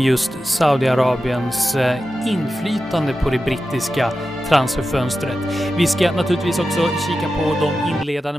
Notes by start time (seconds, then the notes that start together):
Already playing: A1 A2 F3 G3 C4 E4 F4 G4 C5
0.15 G4
0.34 C5
0.52 A2 A4 F5
0.72 F4
0.89 G4
1.08 C5
1.26 F4 G4 C5 G5
1.44 C5
1.63 E4 G4
1.81 A2 C5
1.87 A3
1.91 D4
1.96 A2 F3 A3 D4 A4 F5
2.17 D5
2.36 G4 A4 E5
2.54 D5
2.73 A4
2.91 D5
3.08 A4
3.27 D5
3.44 F3 F4 D5
3.64 D5
3.83 A4
4.01 D5
4.18 A4 F5
4.38 D5
4.55 E4 A4 C5
4.74 G2 D5
4.79 A#3
4.84 D4
4.88 G1 G2 G4 A#4 D5
4.93 A#3 D4 G4
5.11 D5
5.29 A#4
5.48 D5
5.66 G4 A#4
5.85 D5
6.05 F4 A#4
6.23 D5
6.41 D3 E4 D5 A#5
6.61 D5
6.79 F4 A#4
6.97 D5
7.15 E4 A#4 C5 A5
7.34 D5
7.54 D4 A#4
7.72 A#2 D5
7.78 A#3
7.83 D4
7.87 A#2 F3 G4 G5
7.91 A#1 A#2 F3 D4 A#4 G5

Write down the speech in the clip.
just Saudiarabiens eh, inflytande på det brittiska transferfönstret. Vi ska naturligtvis också kika på de inledande